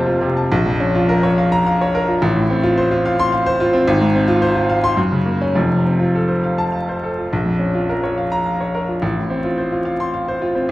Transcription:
Already playing: F1 F2 C3 A#3 C4 F4 C5 F5 A5
0.06 F4
0.21 C3
0.37 A5
0.52 A#1
0.66 F2
0.80 C#4
0.95 F4
1.09 A#4
1.23 C#5
1.38 F5
1.52 A#5
1.67 F5
1.81 C#5
1.95 A#4
2.08 F4
2.22 A1
2.36 A2
2.50 C4
2.63 F4
2.78 C5
2.91 F4
3.05 F5
3.19 C6
3.32 F5
3.46 C5
3.60 F4
3.73 C4
3.87 G#1
4.01 G#2
4.15 C4
4.28 F4
4.42 C5
4.55 F4
4.70 F5
4.84 C6
4.97 F#2
5.12 C#3
5.26 A#3
5.41 C#4
5.55 F1 F2
5.71 C3
5.86 C4
6.00 F4
6.15 A4
6.28 C5
6.44 F5
6.58 A5
6.72 F5
6.89 C5
7.03 A4
7.18 F4
7.33 A#1
7.45 F2
7.59 C#4
7.75 F4
7.89 A#4
8.04 C#5
8.18 F5
8.32 A#5
8.46 F5
8.61 C#5
8.75 A#4
8.88 F4
9.02 A1
9.17 A2
9.30 C4
9.44 F4
9.58 C5
9.72 F4
9.85 F5
10.00 C6
10.14 F5
10.28 C5
10.42 F4
10.55 C4

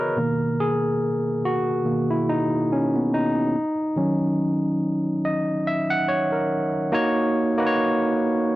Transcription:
Already playing: C#3 E3 B3 F#4 G#4 A#4 B4 C#5 D#5
0.17 B2 D#3 A#3
0.60 G#4
1.45 F#4
1.84 B2 D#3 A#3
2.11 E4
2.29 D#4
2.72 C#4
2.95 B3
3.14 D#4
3.96 D#3 F#3 C#4
5.25 D#5
5.67 E5
5.90 F#5
6.08 C#5
6.32 A#4
6.92 A#3 D#4 F#4 C#5
7.58 A#3 D#4 F#4 B4
7.67 C#5

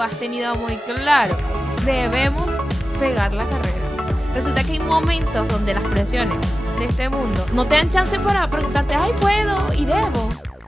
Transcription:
Already playing: F#3 A3 G#4, riser
1.31 C#2 C#3 G#3 E4 G#4 C#5 C#6, kick, closed hi-hat, crash, shaker
1.43 closed hi-hat
1.54 C#2 E4 G#4 C#5 C#6, open hi-hat, shaker
1.66 closed hi-hat, shaker
1.77 C#2 E6, kick, snare, closed hi-hat, shaker
1.89 closed hi-hat
2.01 open hi-hat, shaker
2.12 C#2 E4 G#4 F#5 F#6, closed hi-hat, high woodblock, shaker
2.24 kick, closed hi-hat, shaker
2.36 closed hi-hat
2.47 C#2 E4 G#4 E5 E6, open hi-hat, shaker
2.59 C#2 E4 G#4 C#5 C#6, closed hi-hat, shaker
2.70 kick, snare, closed hi-hat, shaker
2.82 closed hi-hat, shaker
2.94 open hi-hat, shaker
3.06 closed hi-hat, high woodblock, shaker
3.17 D3 A3 F#4, kick, closed hi-hat, shaker
3.29 closed hi-hat
3.40 D2 F#4 A4 D5 D6, open hi-hat, shaker
3.52 closed hi-hat, shaker
3.64 D2 D6, kick, snare, closed hi-hat, shaker
3.75 closed hi-hat
3.87 open hi-hat, shaker
3.98 D2 F#4 A4 E5 E6, closed hi-hat, high woodblock, shaker
4.10 kick, closed hi-hat, shaker
4.22 closed hi-hat
4.33 open hi-hat, shaker
4.45 D2 F#4 A4 E5 E6, closed hi-hat, shaker
4.57 kick, snare, closed hi-hat, shaker
4.68 closed hi-hat, shaker
4.80 D2 F#4 A4 D5 D6, open hi-hat, shaker
4.92 closed hi-hat, high woodblock, shaker
5.03 A1 C#3 E4 C#6, kick, closed hi-hat, shaker
5.15 closed hi-hat
5.26 A1 E4 A4 C#5 C#6, open hi-hat, shaker
5.38 closed hi-hat, shaker
5.50 A1 E4 E6, kick, snare, closed hi-hat, shaker
5.61 closed hi-hat
5.73 open hi-hat, shaker
5.84 A1 E4 A4 F#5 F#6, closed hi-hat, high woodblock, shaker
5.96 kick, closed hi-hat, shaker
6.08 closed hi-hat
6.19 A1 E4 A4 E5 E6, open hi-hat, shaker
6.31 A1 E4 A4 C#5 C#6, closed hi-hat, shaker
6.43 kick, snare, closed hi-hat, shaker
6.54 closed hi-hat, shaker
6.66 open hi-hat, shaker
6.78 closed hi-hat, high woodblock, shaker
6.89 A2 F#4 G#4, kick, closed hi-hat, shaker
7.01 closed hi-hat
7.12 F#1 A3 C#4 F#4 G#4 C#5 C#6, open hi-hat, shaker
7.24 closed hi-hat, shaker
7.36 F#1 A3 C#4 G#4 C#6, kick, snare, closed hi-hat, shaker
7.47 closed hi-hat, shaker
7.59 open hi-hat, shaker
7.71 F#1 A3 C#4 F#4 G#4 E5 E6, closed hi-hat, high woodblock, shaker
7.82 kick, closed hi-hat, shaker
7.94 closed hi-hat
8.05 snare, open hi-hat, shaker
8.17 F#1 A3 C#4 F#4 G#4 E5 E6, closed hi-hat, shaker
8.29 kick, snare, closed hi-hat, shaker
8.40 closed hi-hat, shaker
8.52 F#1 A3 C#4 F#4 G#4 C#5 C#6, open hi-hat, shaker
8.64 closed hi-hat, high woodblock, shaker
8.75 C#2 C#3 E4 G#4 C#5 C#6, kick, closed hi-hat, shaker
8.87 closed hi-hat
8.98 C#2 E4 G#4 C#5 C#6, open hi-hat, shaker
9.10 closed hi-hat, shaker
9.22 C#2 E4 G#4 E6, kick, snare, closed hi-hat, shaker
9.33 closed hi-hat
9.45 open hi-hat, shaker
9.57 C#2 E4 G#4 F#5 F#6, closed hi-hat, high woodblock, shaker
9.68 kick, closed hi-hat, shaker
9.80 closed hi-hat
9.91 C#2 E4 G#4 E5 E6, open hi-hat, shaker
10.03 C#2 E4 G#4 C#5 C#6, closed hi-hat, shaker
10.15 kick, snare, closed hi-hat, shaker
10.26 closed hi-hat, shaker

